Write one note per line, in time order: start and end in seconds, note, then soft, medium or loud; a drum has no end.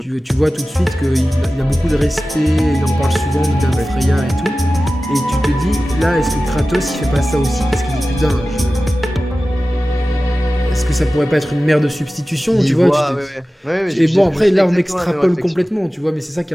0.29 0.44 E2 loud
0.29 9.11 D3 medium
0.29 4.83 G#3 medium
0.29 2.56 B3 medium
0.29 4.83 E4 medium
0.29 kick loud
0.29 shaker soft
0.46 tabla tin soft
0.46 shaker soft
0.58 shaker medium
0.75 1.28 E2 medium
0.75 tabla na medium
0.75 shaker soft
0.87 kick loud
0.87 cross-stick medium
0.87 shaker soft
1.03 shaker soft
1.16 1.21 E5 medium
1.16 shaker medium
1.20 1.45 D5 medium
1.32 1.42 E2 medium
1.32 shaker soft
1.44 2.00 E5 medium
1.44 kick medium
1.44 shaker soft
1.60 2.27 E1 loud
1.60 tabla na medium
1.72 tabla ge medium
1.72 shaker medium
1.89 tabla tin medium
1.89 shaker soft
2.00 2.60 E5 medium
2.00 kick medium
2.00 shaker soft
2.18 cross-stick medium
2.18 shaker soft
2.30 tabla na medium
2.30 shaker medium
2.46 2.99 E2 medium
2.46 shaker soft
2.58 2.74 B3 medium
2.58 4.85 C#4 medium
2.58 3.74 G#5 loud
2.58 kick loud
2.58 shaker soft
2.74 2.86 G#3 medium
2.74 tabla tin soft
2.74 shaker soft
2.87 2.96 B4 medium
2.87 shaker medium
3.03 3.56 E2 medium
3.03 3.14 G#3 medium
3.03 tabla na medium
3.03 shaker soft
3.15 3.30 F#4 medium
3.15 kick loud
3.15 cross-stick medium
3.15 shaker soft
3.32 3.43 C#4 medium
3.32 shaker soft
3.44 3.60 F#3 medium
3.44 shaker medium
3.60 3.71 E2 medium
3.60 3.71 B3 medium
3.60 shaker soft
3.72 3.88 G#4 loud
3.72 4.20 F#5 loud
3.72 kick loud
3.72 shaker soft
3.89 4.03 B1 loud
3.89 4.00 G#3 loud
4.01 4.15 E2 medium
4.01 4.16 F#4 medium
4.01 tabla tin soft
4.01 tabla ge medium
4.01 shaker medium
4.17 4.28 G#3 medium
4.17 4.31 E5 medium
4.17 tabla na medium
4.17 shaker soft
4.30 4.39 D4 medium
4.30 4.89 G#5 loud
4.30 kick medium
4.30 shaker soft
4.46 4.58 C#4 medium
4.46 cross-stick medium
4.46 shaker soft
4.58 4.83 E2 loud
4.58 4.74 F#3 medium
4.58 shaker medium
4.75 4.86 B3 medium
4.75 tabla na medium
4.75 tabla ge medium
4.75 shaker soft
4.87 5.01 B1 loud
4.87 9.45 D3 medium
4.87 9.12 F#3 medium
4.87 5.02 B3 loud
4.87 9.12 B3 medium
4.87 7.13 F#4 medium
4.87 5.75 B5 loud
4.87 9.45 D6 medium
4.87 kick loud
4.87 shaker soft
5.03 5.14 A3 loud
5.03 tabla tin soft
5.03 shaker soft
5.15 5.25 B4 medium
5.15 shaker medium
5.32 5.85 B1 medium
5.32 5.43 A3 medium
5.32 tabla na medium
5.32 shaker soft
5.44 5.59 F#4 medium
5.44 kick loud
5.44 cross-stick medium
5.44 shaker soft
5.61 5.72 C#4 medium
5.61 shaker soft
5.73 5.88 F#3 medium
5.73 shaker medium
5.89 6.00 B1 medium
5.89 6.00 B3 medium
5.89 shaker soft
6.01 6.17 A4 loud
6.01 6.47 A5 loud
6.01 kick loud
6.01 shaker soft
6.18 6.84 F#1 medium
6.18 6.29 A3 medium
6.18 tabla na medium
6.30 6.45 F#4 medium
6.30 tabla ge medium
6.30 shaker medium
6.46 6.57 A3 medium
6.46 6.60 G#5 loud
6.46 tabla tin medium
6.46 shaker soft
6.58 6.68 D4 medium
6.58 7.17 E5 loud
6.58 kick loud
6.58 shaker soft
6.75 6.87 C#4 medium
6.75 cross-stick medium
6.75 shaker soft
6.87 7.03 F#3 medium
6.87 tabla na medium
6.87 shaker medium
7.03 7.56 B1 medium
7.03 7.15 B3 medium
7.03 shaker soft
7.16 7.31 B3 loud
7.16 7.46 G#5 loud
7.16 9.14 G#5 medium
7.16 kick loud
7.16 shaker soft
7.32 7.43 A3 loud
7.32 tabla tin soft
7.32 shaker soft
7.44 7.54 B4 medium
7.44 8.03 F#5 loud
7.44 shaker medium
7.60 8.13 B1 medium
7.60 7.72 A3 medium
7.60 tabla na medium
7.60 shaker soft
7.73 7.88 F#4 medium
7.73 kick loud
7.73 cross-stick medium
7.73 shaker soft
7.89 8.01 C#4 medium
7.89 shaker soft
8.01 8.17 F#3 medium
8.01 9.15 B4 medium
8.01 shaker medium
8.18 8.31 B1 medium
8.18 8.29 B3 medium
8.18 shaker soft
8.30 8.55 F#1 medium
8.30 8.46 A4 loud
8.30 kick loud
8.30 shaker soft
8.46 8.57 A3 loud
8.59 9.13 B1 medium
8.59 8.73 B3 medium
8.59 tabla tin soft
8.59 tabla ge medium
8.59 shaker medium
8.75 8.86 F#3 medium
8.75 tabla na medium
8.75 shaker soft
8.87 9.02 B4 medium
8.87 kick medium
8.87 shaker soft
9.03 9.10 F#4 medium
9.03 cross-stick medium
9.03 shaker soft
9.15 11.12 B1 loud
9.15 12.49 D3 medium
9.15 12.49 F#3 medium
9.15 12.49 B3 medium
9.15 9.69 B3 medium
9.15 12.49 F#4 medium
9.15 9.22 D5 medium
9.15 kick loud
9.21 12.49 B4 loud
9.31 tabla na medium
9.31 tabla ge medium